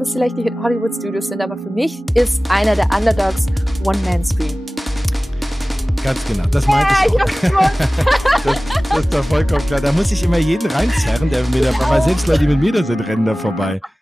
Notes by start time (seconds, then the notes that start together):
Already playing: F3 A#3 C4 C#4 G#4
2.08 C2 G3 C4 D4 D#4 A#4, kick, closed hi-hat
2.18 snare
2.27 closed hi-hat
2.45 snare, closed hi-hat
2.55 snare
2.63 G3 C4 D4 D#4 A#4, snare, closed hi-hat
2.74 snare
2.82 C2, kick, closed hi-hat
2.92 snare, closed hi-hat
3.01 snare
3.11 kick, closed hi-hat
3.19 snare, closed hi-hat
3.29 snare
3.38 C2, kick, closed hi-hat
3.48 kick
3.56 C2 G3 C4 D4 D#4 A#4, kick, closed hi-hat
3.67 snare
3.75 closed hi-hat
3.85 closed hi-hat
3.94 snare, closed hi-hat
4.03 snare
4.12 G3 C4 D4 D#4 A#4, kick, closed hi-hat
4.31 kick, closed hi-hat
4.40 snare
4.49 closed hi-hat
4.68 closed hi-hat
4.77 snare
4.86 G1, snare, closed hi-hat
4.96 snare
5.04 F1 C4 F4 G4 G#4 D#5, kick, closed hi-hat
5.14 snare
5.23 closed hi-hat
5.42 snare, closed hi-hat
5.52 snare
5.60 C4 F4 G4 G#4 D#5, snare, closed hi-hat
5.70 snare
5.79 F1, closed hi-hat
5.89 kick
5.98 snare, closed hi-hat
6.07 snare, closed hi-hat
6.16 snare, closed hi-hat
6.26 snare
6.34 F1, closed hi-hat
6.44 kick
6.53 F1 C4 F4 G4 G#4 D#5, kick, closed hi-hat
6.62 snare
6.71 closed hi-hat
6.81 closed hi-hat
6.90 snare, closed hi-hat
7.00 snare
7.08 C4 F4 G4 G#4 D#5, kick, closed hi-hat
7.27 snare, closed hi-hat
7.32 snare, closed hi-hat
7.37 snare, closed hi-hat
7.46 C2, closed hi-hat
7.64 F1, snare, closed hi-hat
7.73 C4 F4 G4 G#4 D#5, snare
7.82 C2, snare, closed hi-hat
7.92 snare
8.01 D#1 A#3 D#4 F4 F#4 C#5, kick, closed hi-hat
8.11 snare
8.20 closed hi-hat
8.38 snare, closed hi-hat
8.48 snare
8.56 A#3 D#4 F4 F#4 C#5, snare, closed hi-hat
8.66 snare
8.75 D#1, kick, closed hi-hat
8.85 snare, closed hi-hat
8.94 snare
9.03 kick, closed hi-hat
9.12 snare, closed hi-hat
9.22 snare
9.31 D#1, kick, closed hi-hat
9.40 kick
9.49 D#1 A#3 D#4 F4 F#4 C#5, kick, closed hi-hat
9.59 snare
9.68 closed hi-hat
9.78 closed hi-hat
9.86 snare, closed hi-hat
9.96 snare
10.04 A#3 D#4 F4 F#4 C#5, kick, closed hi-hat
10.23 kick, closed hi-hat
10.34 snare
10.42 closed hi-hat
10.61 closed hi-hat
10.70 snare
10.79 A#1, snare, closed hi-hat
10.89 snare
10.97 A#1 F3 A#3 C4 C#4 G#4, kick, closed hi-hat
11.07 snare
11.16 closed hi-hat
11.34 snare, closed hi-hat
11.44 snare
11.53 F3 A#3 C4 C#4 G#4, snare, closed hi-hat
11.63 snare, closed hi-hat
11.71 A#1, snare, closed hi-hat
11.81 snare, closed hi-hat
12.08 snare, closed hi-hat
12.18 snare
12.27 A#1, closed hi-hat
12.37 kick
12.46 F3 A#3 C4 C#4 G#4
13.01 F3 A#3 C4 C#4 G#4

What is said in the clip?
es vielleicht die Hollywood Studios sind, aber für mich ist einer der Underdogs One-Man-Stream. Ganz genau, das meinte ja, ich auch. das, das ist doch vollkommen klar. Da muss ich immer jeden reinzerren, der mir dabei, weil selbst Leute, die mit mir da sind, rennen da vorbei.